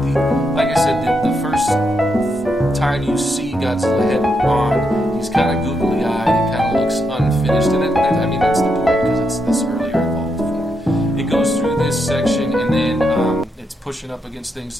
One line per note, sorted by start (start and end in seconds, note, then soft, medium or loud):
0.00 0.24 C#2 medium
0.15 1.03 E4 medium
0.15 1.03 G#4 medium
0.15 0.57 C#5 medium
0.30 0.62 E3 medium
0.30 0.62 B3 medium
0.30 0.63 C#4 medium
0.59 0.74 E5 medium
0.75 1.16 G#1 medium
0.75 1.07 B4 medium
0.75 1.64 E5 medium
0.75 1.07 G#5 loud
1.07 1.64 B4 medium
1.07 1.54 F#5 medium
1.23 1.54 E3 soft
1.23 1.55 B3 soft
1.23 1.54 C#4 medium
1.53 1.68 G#5 medium
1.67 2.07 G#2 medium
1.67 1.99 B4 medium
1.67 2.44 D5 medium
1.67 1.96 F#5 medium
1.99 2.45 B4 medium
1.99 2.41 E5 medium
2.14 2.46 G#3 medium
2.14 2.46 B3 soft
2.14 2.46 F#4 medium
2.45 3.07 F4 medium
2.45 3.33 B4 medium
2.45 3.33 D5 medium
2.60 2.99 C#2 medium
3.07 3.39 B3 medium
3.07 3.39 C#4 soft
3.07 3.39 D4 soft
3.07 3.39 F4 medium
3.53 3.92 F#2 medium
3.83 3.97 E4 medium
3.83 4.43 A4 medium
3.83 4.25 C#5 medium
3.98 4.30 G#3 medium
3.98 4.30 A3 medium
3.98 4.30 E4 soft
3.98 4.30 F#4 medium
4.24 4.42 G#5 medium
4.40 4.83 C#2 medium
4.40 4.83 C#3 medium
4.40 4.70 F#5 medium
4.44 4.74 A4 medium
4.44 5.31 C#5 medium
4.71 5.15 E5 medium
4.76 5.32 G#4 medium
4.76 5.32 A4 medium
4.90 5.22 G#3 medium
4.90 5.22 A3 soft
4.90 5.22 E4 soft
4.90 5.22 F#4 medium
5.35 5.75 E2 medium
5.35 6.24 B4 medium
5.35 6.24 D5 medium
5.35 6.07 G5 medium
5.80 6.13 G3 medium
5.80 6.13 A3 medium
5.80 6.13 D4 soft
5.80 6.13 E4 medium
5.80 6.13 F#4 medium
6.26 6.67 A1 medium
6.26 6.73 C#5 medium
6.26 6.73 E5 medium
6.26 6.55 A5 loud
6.59 6.72 G5 medium
6.71 7.04 A3 medium
6.71 7.04 C#4 medium
6.71 7.04 G4 medium
6.71 7.16 C#5 medium
6.71 7.09 E5 medium
7.19 7.59 D2 medium
7.49 7.64 E4 medium
7.49 8.38 F#4 medium
7.49 7.92 C#5 medium
7.65 7.97 F#3 medium
7.65 7.97 C#4 soft
7.65 7.97 D4 medium
7.65 7.97 E4 medium
7.96 8.41 C#5 medium
7.96 8.84 E5 medium
7.96 8.38 G#5 loud
8.11 8.50 A1 medium
8.41 8.87 A4 medium
8.41 8.87 C#5 medium
8.41 8.83 F#5 loud
8.55 8.88 F#3 medium
8.55 8.88 C#4 soft
8.55 8.88 D4 soft
8.55 8.88 E4 medium
8.87 9.75 A4 medium
8.87 9.75 C#5 medium
8.87 9.74 E5 loud
9.02 9.42 B1 medium
9.47 9.80 A3 medium
9.47 9.80 B3 medium
9.47 9.79 C#4 soft
9.47 9.80 D4 medium
9.80 9.85 D5 medium
9.94 10.34 E2 medium
9.94 10.82 G#4 medium
9.94 10.82 B4 medium
9.94 10.66 E5 medium
10.39 10.71 G#3 medium
10.39 10.71 D4 soft
10.39 10.71 E4 medium
10.86 11.25 A1 medium
10.86 11.25 C#3 medium
11.32 11.63 G#3 medium
11.32 11.63 A3 soft
11.32 11.64 B3 soft
11.32 11.63 C#4 medium
11.32 11.62 C#5 medium
11.64 11.77 A#4 medium
11.77 12.17 E1 medium
11.77 12.08 B4 medium
12.08 12.22 D5 medium
12.23 12.55 G#3 soft
12.23 12.55 A3 soft
12.23 12.55 B3 soft
12.23 12.55 C#4 medium
12.23 12.54 C#5 medium
12.54 12.68 B4 medium
12.69 13.08 D#2 medium
12.69 13.00 C5 medium
13.01 13.15 C#5 loud
13.16 13.44 F#3 medium
13.16 13.44 C#4 soft
13.16 13.44 D#4 medium
13.16 13.44 A#4 medium